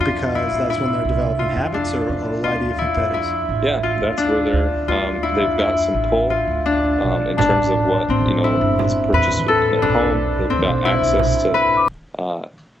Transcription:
0.00 0.46 F2 medium
0.00 1.74 D4 medium
0.00 0.41 F4 medium
0.35 0.70 E4 medium
0.52 0.98 A2 medium
0.70 1.45 E4 medium
1.05 1.50 C2 medium
1.39 2.43 F4 medium
1.56 2.02 F2 medium
1.74 4.17 D4 medium
2.09 2.25 F2 medium
2.44 2.90 D2 medium
2.44 2.85 F4 medium
2.79 3.14 E4 medium
2.96 3.42 F2 medium
3.14 3.89 E4 medium
3.49 3.94 A1 medium
3.83 4.88 F4 medium
4.01 4.47 D2 medium
4.18 6.65 D4 medium
4.53 4.69 D2 medium
4.88 5.34 D2 medium
4.88 5.29 F4 medium
5.23 5.58 E4 medium
5.41 5.87 F2 medium
5.59 6.36 E4 medium
5.94 6.41 A1 medium
6.30 8.50 F4 medium
6.48 6.95 D2 medium
6.66 7.38 D4 medium
7.02 7.18 B1 medium
7.37 7.99 A1 medium
7.37 9.82 D4 medium
7.37 8.42 A5 soft
7.37 frame drum medium
8.09 8.24 A1 medium
8.09 9.20 C4 medium
8.26 8.57 A2 medium
8.44 10.85 E4 medium
8.61 9.06 G1 medium
8.79 frame drum medium
9.13 9.28 E2 medium
9.13 10.56 B4 medium
9.13 frame drum soft
9.30 9.83 A1 medium
9.48 11.68 A4 medium
9.48 10.13 E6 medium
9.82 10.42 B1 medium
9.82 11.88 D4 medium
9.82 frame drum medium
10.50 10.65 D2 medium
10.50 11.60 C4 medium
10.67 10.97 B1 medium
10.85 11.88 E4 medium
11.01 11.31 B1 medium
11.19 frame drum soft
11.54 11.88 B4 medium
11.54 11.88 B5 soft
11.54 frame drum soft
11.77 11.88 D6 soft

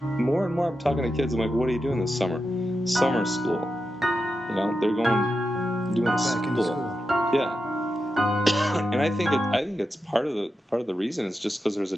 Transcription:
0.00 0.81 C#2 soft
0.00 0.12 C#4 soft
0.00 0.64 D#4 soft
0.00 1.34 D#5 soft
0.00 1.34 G#5 soft
0.00 1.33 B5 soft
0.00 0.81 C#6 soft
0.00 0.87 D#6 medium
0.00 0.84 F6 soft
0.00 0.85 B6 soft
0.34 0.85 B4 soft
0.86 1.87 D#2 medium
1.38 1.86 F4 soft
1.38 1.86 A#4 soft
1.90 4.99 B2 medium
2.44 3.28 F#3 soft
2.95 3.80 D#4 soft
2.95 3.97 F#5 medium
2.95 3.97 B5 medium
2.95 3.97 D#6 medium
2.95 4.01 F#6 medium
3.49 4.32 A#4 soft
4.02 4.84 F4 soft
4.02 5.00 A#5 medium
4.02 5.00 D#6 medium
4.02 5.00 F#6 medium
4.02 5.04 A#6 medium
4.56 5.05 D#4 soft
5.05 8.13 B2 medium
5.05 6.02 G#5 medium
5.05 6.02 C#6 medium
5.05 6.02 F6 medium
5.05 6.05 G#6 medium
5.55 6.36 F#3 soft
6.06 6.88 D#4 soft
6.06 7.06 F#5 medium
6.06 7.06 C6 medium
6.06 7.06 D#6 medium
6.06 7.09 F#6 medium
6.58 7.42 A#4 soft
7.09 7.95 F4 soft
7.09 8.13 F5 medium
7.09 8.13 A#5 medium
7.09 8.13 C#6 medium
7.09 8.17 F6 medium
7.64 8.17 D#4 soft
8.16 9.57 G#2 medium
8.16 9.23 F#5 medium
8.16 9.23 C6 medium
8.16 9.24 D#6 medium
8.16 9.27 F#6 medium
8.72 9.57 G#3 soft
9.26 9.57 C4 soft
9.26 9.57 G#5 medium
9.26 9.57 C#6 medium
9.26 9.57 F6 medium
9.26 9.57 G#6 medium

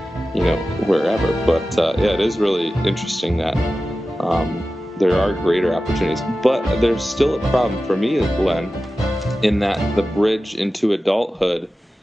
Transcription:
0.00 0.37 E3 medium
0.00 0.42 C4 medium
0.00 0.36 E4 medium
0.00 0.39 E4 loud
0.00 0.37 A4 medium
0.00 0.42 A4 medium
0.00 0.37 E5 medium
0.00 0.39 E5 loud
0.15 0.23 C2 medium
0.15 0.24 C3 medium
0.15 0.23 E4 medium
0.15 0.24 E4 medium
0.40 0.48 E1 loud
0.40 0.51 E2 loud
0.40 1.93 G3 loud
0.40 1.97 A#3 loud
0.40 1.92 E4 loud
0.40 1.93 E4 loud
0.40 0.65 E4 loud
0.40 1.97 G4 loud
0.40 1.93 A#4 loud
0.40 0.65 A#4 loud
0.40 1.93 E5 loud
0.40 1.97 G5 loud
0.40 taiko loud
0.66 0.74 E1 medium
0.66 0.76 E2 medium
0.66 0.75 E4 medium
1.18 1.26 E1 loud
1.18 1.28 E2 loud
1.18 1.42 E4 loud
1.18 1.43 A#4 loud
1.18 taiko medium
1.45 taiko low medium
1.69 1.77 E1 medium
1.69 1.80 E2 medium
1.69 1.79 E4 medium
1.69 1.80 G4 medium
1.96 2.05 D2 medium
1.96 2.06 D2 medium
1.96 3.53 A3 medium
1.96 3.25 A3 medium
1.96 3.54 D4 medium
1.96 3.25 F4 medium
1.96 2.22 F4 medium
1.96 3.54 A4 medium
1.96 3.25 A4 medium
1.96 2.22 A4 medium
1.96 3.54 F5 medium
1.96 3.32 A5 medium
1.96 taiko loud
2.23 2.31 D2 medium
2.23 2.33 D2 medium
2.23 2.32 D4 medium
2.23 2.32 F4 medium
2.76 2.84 D2 medium
2.76 2.85 D2 medium
2.76 3.01 F4 medium
2.76 3.01 A4 medium
2.76 taiko mid medium
3.02 taiko high medium
3.28 3.36 D2 medium
3.28 3.38 D2 medium
3.28 3.37 F4 medium
3.28 taiko low loud
3.54 3.79 D2 medium
3.54 3.80 D2 medium
3.54 4.29 D3 loud
3.54 6.62 A3 medium
3.54 6.63 A3 medium
3.54 3.79 D4 loud
3.54 9.74 D4 loud
3.54 6.63 F4 loud
3.54 6.62 A4 medium
3.54 6.62 A4 loud
3.54 3.80 A4 medium
3.54 3.79 F5 loud
3.54 6.62 F5 loud
3.54 taiko loud
3.80 3.88 D2 medium
3.80 3.90 D2 medium
3.80 3.89 D4 medium
3.80 3.91 A4 medium
3.80 3.89 F5 medium
4.07 4.15 D2 medium
4.07 4.16 D4 medium
4.07 4.17 F4 medium
4.07 4.15 D5 medium
4.31 4.40 D2 medium
4.31 4.41 D2 medium
4.31 4.58 D4 medium
4.31 4.58 A4 medium
4.31 4.56 F5 medium
4.31 taiko medium
4.57 4.66 D2 medium
4.57 4.67 D2 medium
4.57 4.67 D4 medium
4.57 4.68 A4 medium
4.57 4.65 F5 medium
5.11 5.19 D2 medium
5.11 5.35 D4 medium
5.11 5.35 A4 medium
5.11 5.35 F5 medium
5.11 taiko loud
5.36 5.45 D2 medium
5.36 5.46 D2 medium
5.36 5.45 D4 medium
5.36 5.45 A4 medium
5.36 5.44 F5 medium
5.62 5.70 D2 medium
5.62 5.72 D2 medium
5.62 5.70 D4 medium
5.62 5.71 F4 medium
5.62 5.70 D5 medium
5.87 5.96 D2 loud
5.87 5.97 D2 medium
5.87 6.12 D4 medium
5.87 6.13 A4 medium
5.87 6.12 F5 loud
5.87 taiko medium
6.13 6.22 D2 medium
6.13 6.23 D2 medium
6.13 6.21 D4 medium
6.13 6.24 A4 medium
6.13 6.24 F5 medium
6.65 6.73 C2 medium
6.65 6.75 C2 medium
6.65 9.52 G3 medium
6.65 9.77 C4 loud
6.65 6.89 D4 loud
6.65 9.48 E4 medium
6.65 9.77 G4 loud
6.65 6.91 C5 medium
6.65 9.48 D5 medium
6.65 9.77 E5 loud
6.65 6.90 E5 loud
6.65 taiko loud
6.91 6.99 C2 medium
6.91 7.00 C2 medium
6.91 6.99 D4 medium
6.91 7.00 C5 medium
6.91 7.01 E5 medium
7.17 7.25 C2 medium
7.17 7.26 C2 medium
7.17 7.26 D4 medium
7.17 7.27 G4 medium
7.17 7.28 D5 medium
7.43 7.51 C2 loud
7.43 7.52 C2 loud
7.43 7.67 D4 loud
7.43 7.68 C5 loud
7.43 7.68 E5 loud
7.43 taiko medium
7.69 7.77 C2 medium
7.69 7.78 D4 medium
7.69 7.77 C5 medium
7.69 7.78 E5 medium
8.20 8.29 C2 loud
8.20 8.30 C2 loud
8.20 8.45 D4 loud
8.20 8.45 C5 loud
8.20 8.45 E5 loud
8.20 taiko loud
8.46 8.55 C2 medium
8.46 8.56 C2 medium
8.46 8.55 D4 medium
8.46 8.54 C5 medium
8.46 8.56 E5 medium
8.73 8.81 C2 medium
8.73 8.82 C2 medium
8.73 8.81 D4 medium
8.73 8.81 G4 medium
8.73 8.81 D5 medium
8.98 9.06 C2 loud
8.98 9.08 C2 medium
8.98 9.24 D4 loud
8.98 9.23 C5 loud
8.98 9.23 E5 loud
8.98 taiko low-mid medium
9.25 9.33 C2 medium
9.25 9.34 C2 medium
9.25 9.34 D4 medium
9.25 9.33 C5 medium
9.25 9.34 E5 medium
9.25 taiko mid medium
9.51 taiko low loud
9.76 10.07 D2 medium
9.76 10.02 D3 loud
9.76 10.06 A3 loud
9.76 10.00 A3 loud
9.76 10.06 D4 loud
9.76 10.07 D4 medium
9.76 10.00 F4 medium
9.76 10.06 A4 loud
9.76 10.07 A4 medium
9.76 10.00 D5 medium
9.76 10.06 F5 loud
9.76 10.07 F5 medium

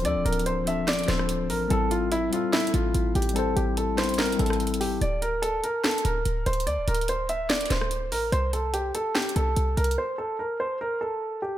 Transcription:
0.00 0.02 F3 medium
0.00 0.46 F3 loud
0.00 0.04 C4 medium
0.00 0.47 C4 medium
0.00 0.06 D4 medium
0.00 0.08 A4 loud
0.05 0.17 D2 loud
0.05 0.48 D4 medium
0.05 0.49 A4 loud
0.05 0.22 D5 medium
0.05 closed hi-hat medium
0.16 0.25 D1 loud
0.25 1.05 D1 loud
0.25 0.43 A#4 medium
0.25 closed hi-hat medium
0.33 closed hi-hat medium
0.39 closed hi-hat soft
0.46 0.64 C5 medium
0.46 closed hi-hat medium
0.64 0.94 F3 medium
0.64 0.95 C4 medium
0.64 0.96 D4 medium
0.64 0.85 E5 medium
0.64 closed hi-hat medium
0.70 0.97 A4 medium
0.88 1.05 D5 loud
0.88 snare loud
0.88 closed hi-hat medium
0.93 closed hi-hat medium
0.99 closed hi-hat medium
1.04 1.49 F3 medium
1.04 1.50 C4 medium
1.04 closed hi-hat medium
1.08 1.51 D1 loud
1.08 1.51 D4 medium
1.08 1.52 A4 medium
1.08 1.47 C5 medium
1.08 snare medium
1.08 closed hi-hat medium
1.19 cross-stick medium
1.29 closed hi-hat medium
1.50 1.69 A1 loud
1.50 1.67 A#4 medium
1.50 open hi-hat medium
1.68 2.30 A1 loud
1.68 2.11 G3 loud
1.68 2.12 C4 medium
1.68 2.13 E4 medium
1.68 1.88 A4 medium
1.68 closed hi-hat medium
1.73 2.14 A4 loud
1.91 2.08 F4 medium
1.91 closed hi-hat medium
2.12 2.29 E4 loud
2.12 closed hi-hat medium
2.30 2.88 G3 medium
2.30 2.89 C4 medium
2.30 2.90 E4 medium
2.30 2.50 F4 medium
2.30 closed hi-hat medium
2.35 2.91 A4 medium
2.53 2.70 E4 loud
2.53 snare loud
2.53 closed hi-hat soft
2.60 closed hi-hat medium
2.67 closed hi-hat medium
2.74 2.94 A1 loud
2.74 3.13 F4 medium
2.74 closed hi-hat medium
2.94 3.14 A1 loud
2.94 closed hi-hat medium
3.15 3.55 A1 loud
3.15 3.33 G4 medium
3.15 closed hi-hat soft
3.22 closed hi-hat medium
3.29 closed hi-hat medium
3.33 3.77 G3 loud
3.33 3.78 C4 medium
3.33 3.79 E4 medium
3.33 3.53 A4 medium
3.33 closed hi-hat medium
3.39 3.80 C5 loud
3.56 4.36 A1 loud
3.56 3.74 G4 medium
3.56 closed hi-hat medium
3.77 3.95 A4 medium
3.77 closed hi-hat medium
3.95 4.25 G3 medium
3.95 4.26 C4 medium
3.95 4.27 E4 medium
3.95 4.15 C5 medium
3.95 snare medium
3.95 closed hi-hat medium
4.01 4.28 A4 medium
4.01 closed hi-hat medium
4.09 closed hi-hat medium
4.14 closed hi-hat medium
4.18 4.36 A#4 medium
4.18 snare loud
4.18 closed hi-hat medium
4.26 closed hi-hat medium
4.32 closed hi-hat medium
4.37 4.99 A1 loud
4.37 4.80 G3 medium
4.37 4.81 C4 medium
4.37 4.82 E4 medium
4.37 4.78 A4 medium
4.37 closed hi-hat medium
4.42 4.83 A4 medium
4.46 closed hi-hat medium
4.50 cross-stick medium
4.50 closed hi-hat medium
4.60 closed hi-hat soft
4.67 closed hi-hat medium
4.74 closed hi-hat medium
4.81 4.98 G4 medium
4.81 open hi-hat medium
5.01 5.61 D1 loud
5.01 5.19 D5 medium
5.01 closed hi-hat medium
5.22 5.40 A#4 medium
5.22 closed hi-hat medium
5.42 5.60 A4 medium
5.42 closed hi-hat medium
5.64 5.81 A#4 medium
5.64 closed hi-hat medium
5.84 6.01 A4 medium
5.84 snare loud
5.84 closed hi-hat soft
5.91 closed hi-hat medium
5.98 closed hi-hat medium
6.05 6.25 D1 loud
6.05 6.44 A#4 medium
6.05 closed hi-hat medium
6.25 6.45 D1 loud
6.25 closed hi-hat medium
6.46 6.69 D1 loud
6.46 6.64 C5 medium
6.46 closed hi-hat soft
6.53 closed hi-hat medium
6.60 closed hi-hat medium
6.67 6.79 D2 loud
6.67 6.84 D5 medium
6.67 closed hi-hat medium
6.78 6.87 D1 loud
6.88 7.67 D1 loud
6.88 7.05 A#4 medium
6.88 closed hi-hat medium
6.95 closed hi-hat medium
7.01 closed hi-hat soft
7.08 7.26 C5 medium
7.08 closed hi-hat medium
7.29 7.47 E5 medium
7.29 closed hi-hat medium
7.50 7.67 D5 medium
7.50 snare loud
7.50 closed hi-hat medium
7.55 closed hi-hat medium
7.61 closed hi-hat medium
7.66 closed hi-hat medium
7.70 8.13 D1 loud
7.70 8.10 C5 medium
7.70 snare medium
7.70 closed hi-hat medium
7.81 cross-stick medium
7.91 closed hi-hat medium
8.12 8.31 A1 loud
8.12 8.29 A#4 medium
8.12 open hi-hat medium
8.32 8.92 C2 loud
8.32 8.50 C5 medium
8.32 closed hi-hat medium
8.53 8.71 A4 medium
8.53 closed hi-hat medium
8.74 8.91 G4 medium
8.74 closed hi-hat medium
8.95 9.12 A4 medium
8.95 closed hi-hat medium
9.15 9.32 G4 medium
9.15 snare loud
9.15 closed hi-hat soft
9.22 closed hi-hat medium
9.29 closed hi-hat medium
9.36 9.56 C2 loud
9.36 9.75 A4 medium
9.36 closed hi-hat medium
9.56 9.77 C2 loud
9.56 closed hi-hat medium
9.77 9.97 C2 loud
9.77 9.95 A#4 medium
9.77 closed hi-hat soft
9.84 closed hi-hat medium
9.91 closed hi-hat medium
9.98 10.15 C5 medium
10.18 10.36 A4 medium
10.39 10.57 A#4 medium
10.60 10.77 C5 medium
10.81 10.98 A#4 medium
11.01 11.40 A4 medium
11.42 11.58 G4 medium

